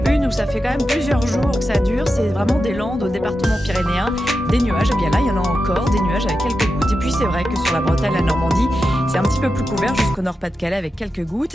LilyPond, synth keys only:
\new Staff \with { instrumentName = "Synth keys" } { \clef bass \time 4/4 \key g \lydian \tempo 4 = 142 fis,8 cis4 b4. fis8 cis8 | fis,8 cis4 b8 cis'4 fis8 cis8 | g,8 d4 b8 d'4 g8 d8 | g,8 d4 b8 d'4 g8 d8 |
c8 e4 b8 c'4 g8 e8 | c8 e4 b8 c'4 g8 e8 | }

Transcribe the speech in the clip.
Une où ça fait quand même plusieurs jours que ça dure. C'est vraiment des Landes au département pyrénéen. Des nuages. Eh bien là, il y en a encore. Des nuages avec quelques gouttes. Et puis c'est vrai que sur la Bretagne, la Normandie, c'est un petit peu plus couvert jusqu'au nord-Pas-de-Calais avec quelques gouttes.